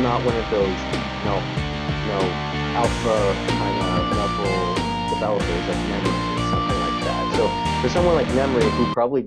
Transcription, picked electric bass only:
0, 0, Header, 1, 2, 480
1, 0, Start_track
1, 0, Tempo, 641026
1, 209, Time_signature, 4, 2, 24, 8
1, 6699, End_track
2, 0, Start_track
2, 0, Title_t, "Picked electric bass"
2, 0, Program_c, 0, 34
2, 0, Note_on_c, 0, 36, 82
2, 182, Note_off_c, 0, 36, 0
2, 211, Note_on_c, 0, 36, 82
2, 424, Note_off_c, 0, 36, 0
2, 455, Note_on_c, 0, 36, 89
2, 666, Note_off_c, 0, 36, 0
2, 687, Note_on_c, 0, 36, 72
2, 902, Note_off_c, 0, 36, 0
2, 933, Note_on_c, 0, 48, 82
2, 1145, Note_off_c, 0, 48, 0
2, 1170, Note_on_c, 0, 38, 87
2, 1384, Note_off_c, 0, 38, 0
2, 1410, Note_on_c, 0, 38, 81
2, 1623, Note_off_c, 0, 38, 0
2, 1661, Note_on_c, 0, 38, 85
2, 1869, Note_off_c, 0, 38, 0
2, 1897, Note_on_c, 0, 38, 71
2, 2107, Note_off_c, 0, 38, 0
2, 2127, Note_on_c, 0, 34, 89
2, 2305, Note_off_c, 0, 34, 0
2, 2383, Note_on_c, 0, 34, 88
2, 2555, Note_off_c, 0, 34, 0
2, 2613, Note_on_c, 0, 34, 85
2, 2789, Note_off_c, 0, 34, 0
2, 2853, Note_on_c, 0, 34, 91
2, 3028, Note_off_c, 0, 34, 0
2, 3087, Note_on_c, 0, 34, 96
2, 3265, Note_off_c, 0, 34, 0
2, 3326, Note_on_c, 0, 34, 86
2, 3504, Note_off_c, 0, 34, 0
2, 3570, Note_on_c, 0, 31, 94
2, 3923, Note_off_c, 0, 31, 0
2, 4049, Note_on_c, 0, 34, 86
2, 4226, Note_off_c, 0, 34, 0
2, 4291, Note_on_c, 0, 34, 96
2, 4467, Note_off_c, 0, 34, 0
2, 4527, Note_on_c, 0, 34, 92
2, 4704, Note_off_c, 0, 34, 0
2, 4773, Note_on_c, 0, 34, 95
2, 4948, Note_off_c, 0, 34, 0
2, 5009, Note_on_c, 0, 34, 107
2, 5186, Note_off_c, 0, 34, 0
2, 5256, Note_on_c, 0, 34, 85
2, 5430, Note_off_c, 0, 34, 0
2, 5490, Note_on_c, 0, 31, 98
2, 5667, Note_off_c, 0, 31, 0
2, 5728, Note_on_c, 0, 39, 97
2, 5905, Note_off_c, 0, 39, 0
2, 5964, Note_on_c, 0, 39, 89
2, 6142, Note_off_c, 0, 39, 0
2, 6206, Note_on_c, 0, 39, 99
2, 6384, Note_off_c, 0, 39, 0
2, 6443, Note_on_c, 0, 39, 98
2, 6622, Note_off_c, 0, 39, 0
2, 6699, End_track
0, 0, End_of_file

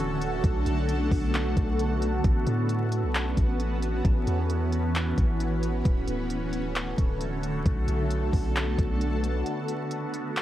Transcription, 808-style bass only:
0, 0, Header, 1, 2, 480
1, 0, Start_track
1, 0, Tempo, 451128
1, 466, Time_signature, 4, 2, 24, 8
1, 11079, End_track
2, 0, Start_track
2, 0, Title_t, "808-style bass"
2, 0, Program_c, 0, 38
2, 0, Note_on_c, 0, 26, 104
2, 439, Note_off_c, 0, 26, 0
2, 467, Note_on_c, 0, 35, 113
2, 697, Note_off_c, 0, 35, 0
2, 706, Note_on_c, 0, 35, 103
2, 1167, Note_off_c, 0, 35, 0
2, 1186, Note_on_c, 0, 35, 101
2, 1647, Note_off_c, 0, 35, 0
2, 1669, Note_on_c, 0, 35, 103
2, 2359, Note_off_c, 0, 35, 0
2, 2387, Note_on_c, 0, 33, 118
2, 2617, Note_off_c, 0, 33, 0
2, 2627, Note_on_c, 0, 45, 103
2, 3227, Note_on_c, 0, 35, 102
2, 3243, Note_off_c, 0, 45, 0
2, 3569, Note_off_c, 0, 35, 0
2, 3589, Note_on_c, 0, 33, 108
2, 4279, Note_off_c, 0, 33, 0
2, 4307, Note_on_c, 0, 33, 119
2, 4537, Note_off_c, 0, 33, 0
2, 4548, Note_on_c, 0, 40, 106
2, 5469, Note_off_c, 0, 40, 0
2, 5509, Note_on_c, 0, 33, 105
2, 6199, Note_off_c, 0, 33, 0
2, 6227, Note_on_c, 0, 26, 113
2, 6457, Note_off_c, 0, 26, 0
2, 6468, Note_on_c, 0, 26, 103
2, 7389, Note_off_c, 0, 26, 0
2, 7429, Note_on_c, 0, 26, 107
2, 8119, Note_off_c, 0, 26, 0
2, 8147, Note_on_c, 0, 35, 119
2, 8377, Note_off_c, 0, 35, 0
2, 8386, Note_on_c, 0, 35, 103
2, 8847, Note_off_c, 0, 35, 0
2, 8866, Note_on_c, 0, 35, 106
2, 9327, Note_off_c, 0, 35, 0
2, 9348, Note_on_c, 0, 35, 106
2, 10039, Note_off_c, 0, 35, 0
2, 11079, End_track
0, 0, End_of_file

